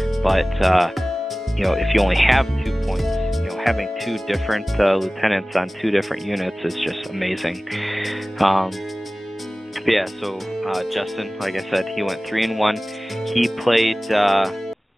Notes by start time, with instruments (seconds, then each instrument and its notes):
Already playing: analog synth bass E1, twelve-string acoustic guitar A3 C#4 A4
0.13 shaker
0.29 twelve-string acoustic guitar E4, kick, shaker
0.62 analog synth bass E2, twelve-string acoustic guitar C#4, shaker
0.80 shaker
0.97 twelve-string acoustic guitar E4, kick, snare, shaker
1.31 twelve-string acoustic guitar G#4, shaker
1.47 analog synth bass A1, shaker
1.64 twelve-string acoustic guitar E4, kick, shaker
1.81 analog synth bass A1
1.98 twelve-string acoustic guitar C#4, shaker
2.15 shaker
2.32 twelve-string acoustic guitar A3, kick, shaker
2.49 analog synth bass C#2
2.65 analog synth bass E1, twelve-string acoustic guitar C#4
2.83 shaker
2.87 shaker
2.91 shaker
2.95 twelve-string acoustic guitar E4, kick, shaker
3.00 shaker
3.04 shaker
3.08 shaker
3.12 shaker
3.32 analog synth bass E2, twelve-string acoustic guitar C#4, shaker
3.50 shaker
3.67 twelve-string acoustic guitar E4, kick, snare, shaker
4.01 twelve-string acoustic guitar G#4, shaker
4.17 shaker
4.34 twelve-string acoustic guitar E4, kick, shaker
4.51 shaker
4.67 analog synth bass A1, twelve-string acoustic guitar C#4, shaker
5.01 twelve-string acoustic guitar G#2 G#4, shaker
5.35 twelve-string acoustic guitar B3
5.52 shaker
5.69 twelve-string acoustic guitar D#4, shaker
6.03 twelve-string acoustic guitar G#4, shaker
6.20 shaker
6.36 twelve-string acoustic guitar D#4, shaker
6.70 twelve-string acoustic guitar B3, shaker
6.87 shaker
7.04 twelve-string acoustic guitar D#4, shaker
7.37 twelve-string acoustic guitar B3, shaker
7.55 shaker
7.71 twelve-string acoustic guitar G#2 G#4, shaker
8.05 twelve-string acoustic guitar B3, shaker
8.22 shaker
8.38 twelve-string acoustic guitar D#4, shaker
8.72 twelve-string acoustic guitar G#4, shaker
8.89 shaker
9.06 twelve-string acoustic guitar D#4, shaker
9.39 twelve-string acoustic guitar B3, shaker
9.73 twelve-string acoustic guitar D#4, shaker
10.07 twelve-string acoustic guitar B3, shaker
10.24 shaker
10.40 twelve-string acoustic guitar A2 A4, shaker
10.74 twelve-string acoustic guitar C4, shaker
10.91 shaker
11.07 twelve-string acoustic guitar E4, shaker
11.41 twelve-string acoustic guitar A4, shaker
11.59 shaker
11.74 twelve-string acoustic guitar E4, shaker
12.08 twelve-string acoustic guitar C4, shaker
12.26 shaker
12.42 twelve-string acoustic guitar E4, shaker
12.76 twelve-string acoustic guitar C4, shaker
12.82 shaker
12.88 shaker
12.93 shaker
13.10 twelve-string acoustic guitar A2 A4, shaker
13.27 shaker
13.43 twelve-string acoustic guitar C4, shaker
13.61 shaker
13.77 twelve-string acoustic guitar E4, shaker
14.03 shaker
14.11 twelve-string acoustic guitar A4
14.28 shaker
14.45 twelve-string acoustic guitar E4, shaker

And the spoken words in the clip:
but uh, you know if you only have two points, you know having two different uh, lieutenants on two different units is just amazing. Um, yeah, so uh, Justin, like I said, he went three and one. He played uh,